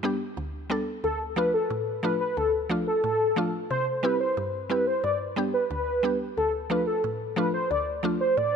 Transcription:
Already playing: synth pluck G2
0.03 synth pluck G3 B3 D4 G4
0.37 synth pluck D2
0.70 synth pluck G3 B3 D4 A4
1.04 synth pluck D2, soft synth lead A4
1.36 synth pluck F3 A3 D4 F4, soft synth lead B4
1.54 soft synth lead A4
1.70 synth pluck A2
2.03 synth pluck F3 A3 D4 F4, soft synth lead B4
2.21 soft synth lead B4
2.37 synth pluck D2, soft synth lead A4
2.69 synth pluck F3 A3 D4 F4
2.87 soft synth lead A4
3.04 synth pluck A2, soft synth lead A4
3.36 synth pluck F3 A3 D4 F4
3.71 synth pluck C3, soft synth lead C5
4.03 synth pluck G3 C4 E4 G4, soft synth lead B4
4.21 soft synth lead C5
4.37 synth pluck G2
4.69 synth pluck G3 C4 E4 G4, soft synth lead B4
4.87 soft synth lead C5
5.04 synth pluck G2, soft synth lead D5
5.36 synth pluck G3 B3 D4 G4
5.54 soft synth lead B4
5.70 synth pluck D2, soft synth lead B4
6.03 synth pluck G3 B3 D4 G4
6.37 synth pluck D2, soft synth lead A4
6.70 synth pluck F3 A3 D4 F4, soft synth lead B4
6.87 soft synth lead A4
7.04 synth pluck A2
7.36 synth pluck F3 A3 D4 F4, soft synth lead B4
7.54 soft synth lead C5
7.71 synth pluck D2, soft synth lead D5
8.03 synth pluck F3 A3 D4 F4
8.21 soft synth lead C5
8.37 synth pluck A2, soft synth lead D5

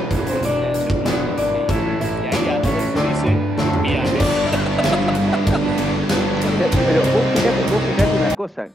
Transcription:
Already playing: overdriven electric guitar B2, clean electric guitar B3 B4
0.09 picked electric bass E1, overdriven electric guitar B2 E3, clean electric guitar E3 G#3, kick, closed hi-hat
0.14 overdriven electric guitar E2
0.27 clean electric guitar C4 C5, closed hi-hat
0.41 picked electric bass E1, clean electric guitar E3 G#3 D4, closed hi-hat
0.45 clean electric guitar D5
0.74 clean electric guitar E3 G#3, closed hi-hat
0.90 kick
1.05 picked electric bass E1, overdriven electric guitar E2 B2, clean electric guitar E3 G#3 B3, snare, closed hi-hat
1.09 overdriven electric guitar E3
1.37 picked electric bass G#1, clean electric guitar E3 G#3 D4 D5, closed hi-hat
1.68 picked electric bass A1, clean electric guitar A2 E3 A3 E4 E5, overdriven electric guitar A2 E3, kick, closed hi-hat
1.73 overdriven electric guitar A3
2.00 picked electric bass A1, clean electric guitar A2 E3 E4 E5, closed hi-hat
2.32 picked electric bass E2, clean electric guitar A2 E3 D4 D5, snare, closed hi-hat
2.63 picked electric bass A1, clean electric guitar A2 E3 C#4 C#5, overdriven electric guitar E3 A3, kick, closed hi-hat
2.67 overdriven electric guitar A2
2.79 closed hi-hat
2.95 picked electric bass D2, overdriven electric guitar D3 A3 D4, clean electric guitar D3 A3 C4 D4 D5, snare
3.24 clean electric guitar D3 A3 B3 B4, mid tom
3.56 picked electric bass D2, clean electric guitar D3 A3 C4 A4, snare
3.74 mid tom
3.87 picked electric bass F#1, clean electric guitar D3 A3 B3 B4, overdriven electric guitar D4, floor tom
3.93 overdriven electric guitar D3 A3
4.02 clean electric guitar C4 C5, snare
4.19 picked electric bass G1, overdriven electric guitar G2 D3, clean electric guitar D4 D5, kick, crash
4.24 overdriven electric guitar G3 B3 D4
4.46 clean electric guitar E4 E5
4.52 picked electric bass G1, overdriven electric guitar D3 G3 B3 D4, ride
4.69 overdriven electric guitar G3 B3 D4
4.80 picked electric bass G1, clean electric guitar F4 F5, ride
4.84 overdriven electric guitar G2 D3 G3 B3 D4, snare
4.89 overdriven electric guitar D4
5.01 overdriven electric guitar G3 B3 D4
5.15 overdriven electric guitar D3 G3, muted overdriven electric guitar stroke, ride
5.19 overdriven electric guitar B3 D4
5.28 overdriven electric guitar B3 D4, clean electric guitar E4 E5
5.33 overdriven electric guitar G3, muted overdriven electric guitar stroke
5.46 picked electric bass G1, clean electric guitar D4 D5, kick, ride
5.62 overdriven electric guitar B3 D4
5.67 overdriven electric guitar G3
5.78 picked electric bass G1, overdriven electric guitar D3 G3, ride
5.82 overdriven electric guitar B3 D4
5.93 overdriven electric guitar G3 B3 D4, muted overdriven electric guitar stroke
6.09 picked electric bass G1, overdriven electric guitar G2 D3 G3, clean electric guitar B3 B4, snare, ride
6.14 overdriven electric guitar B3 D4
6.26 overdriven electric guitar G3 B3 D4
6.40 overdriven electric guitar D3 G3 B3 D4, clean electric guitar A3, ride
6.44 clean electric guitar A4
6.59 overdriven electric guitar G3 B3 D4, clean electric guitar B4
6.63 clean electric guitar B3
6.72 picked electric bass C2, overdriven electric guitar C3 G3 C4, kick, ride
6.76 clean electric guitar C4 C5, overdriven electric guitar D#4
7.03 picked electric bass C2, overdriven electric guitar C3 G3 C4 D#4, clean electric guitar C4 C5, ride
7.20 overdriven electric guitar G3 C4 D#4
7.36 picked electric bass C2, overdriven electric guitar C3 G3 C4 D#4, snare, ride
7.50 overdriven electric guitar G3 C4 D#4
7.66 picked electric bass C2, overdriven electric guitar C3 G3, muted overdriven electric guitar stroke, ride
7.70 overdriven electric guitar C4 D#4
7.82 overdriven electric guitar G3 C4 D#4, muted overdriven electric guitar stroke
7.99 picked electric bass C2, clean electric guitar D#4 D#5, kick, ride
8.14 overdriven electric guitar G3 C4 D#4
8.29 picked electric bass C2, overdriven electric guitar C3 G3 C4 D#4, clean electric guitar G4 G5, ride

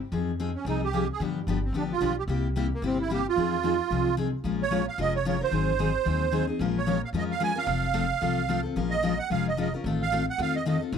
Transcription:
0.12 upright bass F2, steel-string acoustic guitar F3 C4 D#4 G#4
0.40 steel-string acoustic guitar F3 C4 D#4 G#4
0.56 accordion C#4
0.65 upright bass C2, steel-string acoustic guitar F3 C4 D#4 G#4, accordion D#4
0.84 accordion G4
0.93 steel-string acoustic guitar F3 C4 D#4 G#4
1.13 accordion G#4
1.20 upright bass G2, steel-string acoustic guitar D3 F3 B3 D4 G4
1.47 upright bass G1, steel-string acoustic guitar D3 F3 B3 D4 G4
1.65 accordion C4
1.73 upright bass A1, steel-string acoustic guitar D3 F3 B3 D4 G4
1.78 accordion D4
1.92 accordion F4
2.01 upright bass B1, steel-string acoustic guitar D3 F3 B3 D4 G4
2.19 accordion G4
2.28 upright bass C2, steel-string acoustic guitar C3 G3 A#3 E4 G4
2.56 steel-string acoustic guitar C3 G3 A#3 E4 G4
2.74 accordion A#3
2.82 upright bass G1, steel-string acoustic guitar C3 G3 A#3 E4 G4
2.86 accordion C4
3.01 accordion E4
3.10 steel-string acoustic guitar C3 G3 A#3 E4 G4, accordion G4
3.29 accordion F4
3.36 upright bass F2, steel-string acoustic guitar F3 C4 D#4 G#4
3.63 steel-string acoustic guitar F3 C4 D#4 G#4
3.90 upright bass C2, steel-string acoustic guitar F3 C4 D#4 G#4
4.17 steel-string acoustic guitar F3 C4 D#4 G#4
4.44 upright bass A#1, steel-string acoustic guitar F3 G#3 C#4 F4 A#4
4.63 accordion C#5
4.71 steel-string acoustic guitar F3 G#3 C#4 F4 A#4
4.88 accordion F5
4.98 upright bass F1, steel-string acoustic guitar F3 G#3 C#4 F4 A#4, accordion D#5
5.16 accordion C#5
5.25 steel-string acoustic guitar F3 G#3 C#4 F4 A#4, accordion C#5
5.41 steel-string acoustic guitar C#4 F4 A#4, accordion C5
5.51 upright bass G#1, steel-string acoustic guitar D#3 F#3 C4 D#4 G#4
5.79 steel-string acoustic guitar D#3 F#3 C4 D#4 G#4
6.05 upright bass D#2, steel-string acoustic guitar D#3 F#3 C4 D#4 G#4
6.31 steel-string acoustic guitar D#3 F#3 C4 D#4 G#4
6.47 steel-string acoustic guitar C4 D#4 G#4
6.59 upright bass A#1, steel-string acoustic guitar F3 G#3 C#4 F4 A#4
6.78 accordion C#5
6.86 steel-string acoustic guitar F3 G#3 C#4 F4 A#4
7.05 accordion F5
7.13 upright bass F2, steel-string acoustic guitar F3 G#3 C#4 F4 A#4
7.18 accordion D#5
7.32 accordion F5
7.40 steel-string acoustic guitar F3 G#3 C#4 F4 A#4, accordion G#5
7.56 steel-string acoustic guitar C#4 F4 A#4, accordion F5
7.66 upright bass F1, steel-string acoustic guitar F3 A3 C4 F4 A4
7.94 steel-string acoustic guitar F3 A3 C4 F4 A4
8.21 upright bass C2, steel-string acoustic guitar F3 A3 C4 F4 A4
8.49 steel-string acoustic guitar F3 A3 C4 F4 A4
8.63 steel-string acoustic guitar C4 F4 A4
8.76 upright bass A#1, steel-string acoustic guitar F3 G#3 C#4 F4 A#4
8.91 accordion D#5
9.03 steel-string acoustic guitar F3 G#3 C#4 F4 A#4
9.19 accordion F#5
9.30 upright bass F1, steel-string acoustic guitar F3 G#3 C#4 F4 A#4, accordion F5
9.48 accordion D#5
9.57 steel-string acoustic guitar F3 G#3 C#4 F4 A#4, accordion D#5
9.74 steel-string acoustic guitar C#4 F4 A#4
9.84 upright bass A1, steel-string acoustic guitar D#3 A3 C4 F4 A4
10.02 accordion F5
10.12 steel-string acoustic guitar D#3 A3 C4 F4 A4
10.30 accordion F#5
10.38 upright bass F2, steel-string acoustic guitar D#3 A3 C4 F4 A4, accordion F5
10.56 accordion D#5
10.66 steel-string acoustic guitar D#3 A3 C4 F4 A4, accordion D#5
10.81 steel-string acoustic guitar C4 F4 A4
10.92 upright bass C2, steel-string acoustic guitar C3 F#3 C4 D#4

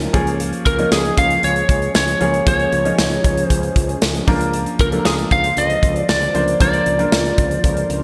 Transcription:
Already playing: grand piano F3 C#4 D#4 F4 G#4 A#4
0.01 closed hi-hat
0.13 fretless electric bass C#2, grand piano F3 A#3 C#4 G#4, kick, closed hi-hat
0.27 closed hi-hat
0.40 closed hi-hat
0.53 closed hi-hat
0.66 fretless electric bass C#2, lead electric guitar A#4, kick, closed hi-hat
0.78 grand piano F3 A#3 C#4 D#4, closed hi-hat
0.91 fretless electric bass C#2, lead electric guitar G#4, snare, tambourine
1.05 closed hi-hat
1.17 fretless electric bass C#2, analog polysynth F3 C#4 G#4, lead electric guitar F5, kick, closed hi-hat
1.30 closed hi-hat
1.43 fretless electric bass C#2, lead electric guitar C#5, closed hi-hat
1.56 closed hi-hat
1.69 fretless electric bass C#2, kick, closed hi-hat
1.82 closed hi-hat
1.95 fretless electric bass C#2, lead electric guitar C#5, snare, tambourine
2.08 closed hi-hat
2.20 fretless electric bass C#2, grand piano F3 A#3 C#4 G#4, closed hi-hat
2.34 closed hi-hat
2.46 fretless electric bass C#2, grand piano F3 A#3 C#4 G#4, lead electric guitar C#5, kick, closed hi-hat
2.60 closed hi-hat
2.72 fretless electric bass C#2, closed hi-hat
2.85 grand piano F3 A#3 C#4 D#4, closed hi-hat
2.98 fretless electric bass C#2, snare, tambourine
3.12 closed hi-hat
3.24 fretless electric bass C#2, kick, closed hi-hat
3.37 closed hi-hat
3.45 lead electric guitar C5
3.50 fretless electric bass C#2, kick, closed hi-hat
3.63 closed hi-hat
3.76 fretless electric bass C#2, kick, closed hi-hat
3.89 closed hi-hat
4.02 fretless electric bass C#2, snare, tambourine
4.15 closed hi-hat
4.27 fretless electric bass C#2, grand piano F3 A#3 D4 A#4, kick, open hi-hat
4.41 closed hi-hat
4.53 closed hi-hat
4.66 closed hi-hat
4.79 fretless electric bass C#2, lead electric guitar A#4, kick, closed hi-hat
4.92 grand piano F3 A#3 D4 A4, closed hi-hat
4.99 grand piano A#4
5.05 fretless electric bass C#2, lead electric guitar G#4, snare, tambourine
5.18 closed hi-hat
5.31 fretless electric bass C#2, analog polysynth D3 F3 C5, lead electric guitar F5, kick, closed hi-hat
5.44 closed hi-hat
5.57 fretless electric bass C#2, lead electric guitar D#5, closed hi-hat
5.70 closed hi-hat
5.83 fretless electric bass C#2, kick, closed hi-hat
5.96 lead electric guitar D5, closed hi-hat
6.09 fretless electric bass C#2, lead electric guitar D5, snare, tambourine
6.22 closed hi-hat
6.34 fretless electric bass C#2, grand piano F3 A#3 D4 C5, closed hi-hat
6.48 closed hi-hat
6.60 fretless electric bass C#2, grand piano F3 A#3 D4 A#4, lead electric guitar D5, kick, closed hi-hat
6.73 closed hi-hat
6.86 fretless electric bass C#2, closed hi-hat
6.99 grand piano F3 A#3 D4 A#4, closed hi-hat
7.12 fretless electric bass C#2, clean electric guitar F4, snare, tambourine
7.25 closed hi-hat
7.38 fretless electric bass C#2, kick, closed hi-hat
7.51 closed hi-hat
7.64 fretless electric bass C#2, clean electric guitar A#4, kick, closed hi-hat
7.77 closed hi-hat
7.89 fretless electric bass C#2, clean electric guitar A#4, closed hi-hat

